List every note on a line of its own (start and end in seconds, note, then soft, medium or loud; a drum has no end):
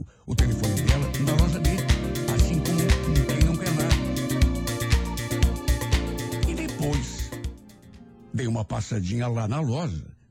0.38 0.60 C2 loud
0.38 4.38 D#3 medium
0.38 1.24 A#3 medium
0.38 0.43 C4 medium
0.38 1.24 D4 medium
0.38 1.24 D#4 medium
0.38 4.38 F4 medium
0.38 1.25 F4 medium
0.38 8.41 D5 medium
0.38 kick loud
0.38 closed hi-hat medium
0.38 cabasa soft
0.38 shaker medium
0.52 closed hi-hat soft
0.52 shaker soft
0.63 0.75 C3 medium
0.63 0.73 C4 medium
0.63 cross-stick medium
0.63 open hi-hat loud
0.63 cabasa medium
0.77 0.90 C3 medium
0.77 closed hi-hat medium
0.77 cabasa soft
0.77 shaker medium
0.89 1.10 C2 medium
0.89 0.99 C5 medium
0.89 kick loud
0.89 clap loud
0.89 closed hi-hat medium
0.89 cabasa soft
0.89 shaker medium
1.02 1.08 C5 medium
1.02 closed hi-hat soft
1.02 shaker soft
1.14 1.25 C3 loud
1.14 open hi-hat medium
1.14 cabasa medium
1.26 1.37 C3 medium
1.26 1.86 A#3 medium
1.26 1.33 D#4 medium
1.26 1.87 D#4 medium
1.26 1.87 F4 medium
1.26 1.87 D5 medium
1.26 closed hi-hat medium
1.26 cabasa soft
1.26 shaker medium
1.39 1.50 C2 medium
1.39 1.46 C4 medium
1.39 kick loud
1.39 closed hi-hat medium
1.39 cabasa soft
1.39 shaker medium
1.53 closed hi-hat soft
1.53 shaker soft
1.65 1.76 C3 loud
1.65 1.74 F4 medium
1.65 kick medium
1.65 open hi-hat loud
1.65 cabasa medium
1.78 1.88 C3 medium
1.78 cross-stick medium
1.78 closed hi-hat medium
1.78 cabasa soft
1.78 shaker medium
1.89 2.11 C2 medium
1.89 2.37 A#3 loud
1.89 2.37 D#4 medium
1.89 2.00 D#4 medium
1.89 2.37 F4 loud
1.89 2.37 D5 medium
1.89 kick loud
1.89 clap loud
1.89 closed hi-hat medium
1.89 cabasa soft
1.89 shaker medium
2.03 2.09 C4 medium
2.03 2.13 G4 medium
2.03 shaker soft
2.15 2.26 C3 medium
2.15 2.32 F4 medium
2.15 open hi-hat medium
2.15 cabasa medium
2.28 2.38 C3 medium
2.28 2.34 D#4 medium
2.28 closed hi-hat medium
2.28 cabasa medium
2.28 shaker medium
2.39 2.61 C2 loud
2.39 3.25 A#3 medium
2.39 2.44 C4 medium
2.39 3.26 D#4 medium
2.39 3.26 G4 loud
2.39 3.25 D5 medium
2.39 kick loud
2.39 closed hi-hat medium
2.39 cabasa soft
2.39 shaker medium
2.54 closed hi-hat soft
2.54 shaker soft
2.65 2.76 C3 medium
2.65 2.75 C4 medium
2.65 cross-stick medium
2.65 open hi-hat loud
2.65 cabasa loud
2.78 2.92 C3 medium
2.78 2.87 G4 medium
2.78 closed hi-hat medium
2.78 cabasa medium
2.78 shaker medium
2.90 3.12 C2 medium
2.90 3.00 C5 medium
2.90 kick loud
2.90 clap loud
2.90 closed hi-hat medium
2.90 cabasa soft
2.90 shaker medium
3.04 3.10 C5 medium
3.04 closed hi-hat soft
3.04 shaker soft
3.16 3.27 C3 loud
3.16 3.32 F4 medium
3.16 kick medium
3.16 open hi-hat loud
3.16 cabasa medium
3.28 3.39 C3 medium
3.28 3.76 A#3 medium
3.28 3.76 D#4 medium
3.28 3.35 D#4 medium
3.28 3.76 F4 loud
3.28 3.76 D5 medium
3.28 cross-stick medium
3.28 closed hi-hat soft
3.28 cabasa medium
3.28 shaker medium
3.41 3.52 C2 medium
3.41 3.47 C4 medium
3.41 kick loud
3.41 closed hi-hat medium
3.41 cabasa soft
3.41 shaker medium
3.54 closed hi-hat soft
3.54 shaker soft
3.66 3.77 C3 loud
3.66 3.83 D#4 medium
3.66 3.76 F4 medium
3.66 open hi-hat loud
3.66 cabasa loud
3.78 3.90 C3 medium
3.78 4.38 A#3 medium
3.78 4.39 D#4 medium
3.78 4.39 F4 loud
3.78 4.39 D5 medium
3.78 closed hi-hat medium
3.78 cabasa soft
3.78 shaker medium
3.91 4.13 C2 medium
3.91 4.47 C4 medium
3.91 4.01 D#4 medium
3.91 kick loud
3.91 clap loud
3.91 closed hi-hat medium
3.91 cabasa soft
3.91 shaker medium
4.05 4.11 C4 medium
4.05 shaker soft
4.17 4.28 C3 medium
4.17 open hi-hat loud
4.17 cabasa loud
4.29 4.40 C3 medium
4.29 4.36 D#4 medium
4.29 closed hi-hat medium
4.29 cabasa medium
4.29 shaker medium
4.41 4.63 A#1 loud
4.41 4.46 A#3 medium
4.41 5.27 C4 medium
4.41 5.27 D4 medium
4.41 5.28 F4 medium
4.41 8.42 A5 medium
4.41 kick loud
4.41 closed hi-hat medium
4.41 cabasa soft
4.41 shaker medium
4.55 closed hi-hat soft
4.55 shaker soft
4.67 4.78 A#2 medium
4.67 4.77 A#3 medium
4.67 cross-stick medium
4.67 open hi-hat loud
4.67 cabasa medium
4.80 4.94 A#2 medium
4.80 closed hi-hat medium
4.80 cabasa medium
4.80 shaker medium
4.92 5.14 A#1 medium
4.92 5.02 A#4 medium
4.92 kick loud
4.92 clap loud
4.92 closed hi-hat medium
4.92 cabasa soft
4.92 shaker medium
5.05 5.12 A#4 medium
5.05 closed hi-hat soft
5.05 shaker soft
5.17 5.29 A#2 loud
5.17 open hi-hat loud
5.17 cabasa loud
5.30 5.41 A#2 loud
5.30 5.90 C4 medium
5.30 5.37 D4 medium
5.30 5.90 D4 medium
5.30 5.91 F4 medium
5.30 closed hi-hat medium
5.30 cabasa medium
5.30 shaker medium
5.42 5.54 A#1 medium
5.42 5.49 A#3 medium
5.42 kick loud
5.42 closed hi-hat medium
5.42 cabasa soft
5.42 shaker medium
5.56 closed hi-hat soft
5.56 shaker soft
5.68 5.79 A#2 loud
5.68 5.78 D4 medium
5.68 kick medium
5.68 open hi-hat loud
5.68 cabasa medium
5.81 5.91 A#2 medium
5.81 cross-stick medium
5.81 closed hi-hat medium
5.81 cabasa medium
5.81 shaker medium
5.92 6.14 A#1 medium
5.92 6.40 C4 medium
5.92 6.03 D4 medium
5.92 6.41 D4 medium
5.92 6.41 F4 loud
5.92 6.40 A4 loud
5.92 kick loud
5.92 clap loud
5.92 closed hi-hat medium
5.92 cabasa soft
5.92 shaker medium
6.06 6.12 A#3 medium
6.06 shaker soft
6.18 6.30 A#2 loud
6.18 open hi-hat loud
6.18 cabasa loud
6.31 6.42 A#2 medium
6.31 6.37 D4 medium
6.31 closed hi-hat medium
6.31 cabasa medium
6.31 shaker medium
6.43 6.65 A#1 loud
6.43 6.48 A#3 medium
6.43 7.29 C4 medium
6.43 7.29 D4 medium
6.43 7.29 G4 loud
6.43 kick loud
6.43 closed hi-hat medium
6.43 cabasa soft
6.43 shaker medium
6.57 closed hi-hat soft
6.57 shaker soft
6.68 6.80 A#2 medium
6.68 6.79 A#3 medium
6.68 cross-stick medium
6.68 open hi-hat loud
6.68 cabasa medium
6.82 6.95 A#2 medium
6.82 closed hi-hat medium
6.82 cabasa medium
6.82 shaker medium
6.93 7.15 A#1 medium
6.93 7.04 A#4 medium
6.93 kick loud
6.93 clap loud
6.93 closed hi-hat medium
6.93 cabasa soft
6.93 shaker medium
7.07 7.13 A#4 medium
7.07 closed hi-hat soft
7.07 shaker soft
7.19 7.30 A#2 loud
7.19 kick medium
7.19 open hi-hat loud
7.19 cabasa loud
7.32 7.43 A#2 loud
7.32 7.79 C4 medium
7.32 7.79 D4 medium
7.32 7.38 D4 medium
7.32 7.79 F4 loud
7.32 cross-stick medium
7.32 closed hi-hat medium
7.32 cabasa medium
7.32 shaker medium
7.44 7.55 A#1 loud
7.44 7.51 A#3 medium
7.44 kick loud
7.44 closed hi-hat medium
7.44 cabasa soft
7.44 shaker medium
7.58 closed hi-hat soft
7.58 shaker soft
7.69 7.81 A#2 medium
7.69 7.79 D4 medium
7.69 open hi-hat loud
7.69 cabasa medium
7.82 7.93 A#2 medium
7.82 closed hi-hat medium
7.82 cabasa medium
7.82 shaker medium
7.94 8.21 A#1 loud
7.94 8.04 D4 medium
7.94 kick loud
7.94 clap loud
7.94 closed hi-hat medium
7.94 cabasa soft
7.94 shaker medium
8.07 8.14 A#3 medium
8.07 8.42 C4 medium
8.07 8.42 D4 medium
8.07 8.42 F4 loud
8.07 8.42 A4 loud
8.07 shaker soft
8.19 8.31 A#2 medium
8.19 open hi-hat loud
8.19 cabasa loud
8.32 8.43 A#2 loud
8.32 8.39 D4 medium
8.32 closed hi-hat medium
8.32 cabasa medium
8.32 shaker medium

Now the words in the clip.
o, o telefone dela na loja dele, assim como um- quem não quer nada. E depois, dei uma passadinha lá na loja